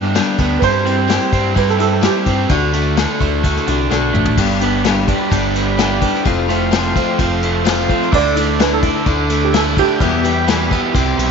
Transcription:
Already playing: picked electric bass G2, overdriven electric guitar D3 G3 B3, steel-string acoustic guitar G3 B3 D4 G4
0.14 steel-string acoustic guitar G2 D3 G3 B3 D4 G4, snare, ride
0.38 picked electric bass D2, steel-string acoustic guitar G3 B3 D4 G4, kick, ride
0.59 picked electric bass G2, steel-string acoustic guitar G3 C4, upright piano B4, kick, ride
0.63 steel-string acoustic guitar E4 G4, upright piano C5
0.85 steel-string acoustic guitar C4 E4 G4, ride
1.08 steel-string acoustic guitar G3 C4 E4 G4, snare, ride
1.21 snare
1.32 picked electric bass G2, overdriven electric guitar C4, kick, ride
1.54 steel-string acoustic guitar G3 C4 E4 G4, upright piano B4, kick, ride
1.69 upright piano A4, snare
1.78 steel-string acoustic guitar C4 E4 G4, upright piano A4, ride
1.93 upright piano A4
2.01 steel-string acoustic guitar G3 C4 E4 G4, upright piano G4, snare, ride
2.25 picked electric bass G2, steel-string acoustic guitar C4 E4 G4, kick, ride
2.49 picked electric bass D2, steel-string acoustic guitar D3 A3 D4 F#4, kick, ride
2.73 steel-string acoustic guitar A3 D4 F#4, ride
2.97 steel-string acoustic guitar D3 A3 D4 F#4, snare, ride
3.20 picked electric bass D2, overdriven electric guitar A3, kick, ride
3.43 steel-string acoustic guitar D3 A3 D4 F#4, kick, ride
3.56 snare
3.67 picked electric bass C2, steel-string acoustic guitar A3 D4 F#4, ride
3.90 picked electric bass B1, steel-string acoustic guitar D3 A3 D4 F#4, snare
4.14 picked electric bass A1, steel-string acoustic guitar A3 D4 F#4, mid tom
4.25 floor tom
4.37 picked electric bass G1, steel-string acoustic guitar G2 D3 G3 B3 D4 G4, tonewheel organ G4 D5 B5, kick, crash
4.61 steel-string acoustic guitar G3 B3 D4 G4, ride
4.84 steel-string acoustic guitar G2 D3 G3 B3 D4 G4, snare, ride
5.07 steel-string acoustic guitar G3 B3 D4 G4, kick, ride
5.30 picked electric bass G1, steel-string acoustic guitar G3 B3 D4 G4, kick, ride
5.55 overdriven electric guitar B3, ride
5.77 steel-string acoustic guitar G2 D3 G3 B3 D4 G4, snare, ride
6.01 steel-string acoustic guitar G3 B3 D4 G4, kick, ride
6.15 snare
6.25 picked electric bass F1, steel-string acoustic guitar F2 C3 F3 A3 C4 F4, tonewheel organ A4 F5 C6, kick, ride
6.48 steel-string acoustic guitar F3 A3 C4 F4, ride
6.71 steel-string acoustic guitar F2 C3 F3 A3 C4 F4, snare, ride
6.95 steel-string acoustic guitar F3 A3 C4 F4, kick, ride
7.18 picked electric bass F1, steel-string acoustic guitar F3 A3 C4 F4, kick, ride
7.43 overdriven electric guitar A3, ride
7.64 steel-string acoustic guitar F2 C3 F3 A3 C4 F4, snare, ride
7.89 steel-string acoustic guitar F3 A3 C4 F4, kick, ride
8.02 snare
8.12 picked electric bass D2, steel-string acoustic guitar D3 A3 D4 E4, upright piano D5, tonewheel organ E5 D6, kick, crash
8.35 steel-string acoustic guitar A3 D4 E4, ride
8.59 steel-string acoustic guitar D3 A3 D4 E4, upright piano B4, snare, ride
8.73 upright piano A4
8.83 steel-string acoustic guitar A3 D4 E4, kick, ride
9.06 picked electric bass D2, steel-string acoustic guitar D3 A3 D4 E4, kick, ride
9.30 overdriven electric guitar A3, ride
9.44 upright piano G4
9.54 steel-string acoustic guitar D3 A3 D4 E4, upright piano A4, snare, ride
9.77 steel-string acoustic guitar A3 D4 E4, upright piano G4, kick, ride
10.00 picked electric bass E2, steel-string acoustic guitar E2 B2 E3 G3 B3 G4, tonewheel organ G4 B5, kick, ride
10.24 steel-string acoustic guitar E3 G3 B3 G4, ride
10.48 steel-string acoustic guitar E2 B2 E3 G3 B3 G4, snare, ride
10.70 steel-string acoustic guitar E3 G3 B3 G4, kick, ride
10.93 picked electric bass C2, overdriven electric guitar C3, steel-string acoustic guitar E3 G3 C4 G4, tonewheel organ C6, kick, ride
11.18 picked electric bass B1, overdriven electric guitar G3, ride

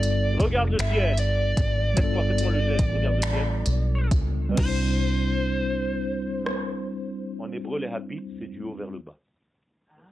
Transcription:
Already playing: fingered electric bass G1, tine electric piano G3 B3 D4 F4 A4, lead electric guitar D5
0.03 closed hi-hat
0.40 fingered electric bass F1, kick, closed hi-hat
0.79 fingered electric bass G1, lead electric guitar E5, finger snap, closed hi-hat
1.17 lead electric guitar D5, closed hi-hat
1.57 fingered electric bass G#1, kick, closed hi-hat
1.94 fingered electric bass G1, tine electric piano G3 B3, kick, closed hi-hat
1.99 tine electric piano D4 F4, lead electric guitar D5
2.04 tine electric piano A4
2.38 closed hi-hat
2.79 fingered electric bass A1, kick, closed hi-hat
3.22 finger snap, closed hi-hat
3.66 fingered electric bass B1, closed hi-hat
4.11 fingered electric bass C#2, kick, closed hi-hat
4.49 tine electric piano G3
4.54 fingered electric bass C2, tine electric piano C4, kick, crash
4.59 tine electric piano D4, lead electric guitar C5
4.64 tine electric piano E4
4.69 tine electric piano C5
6.46 cross-stick

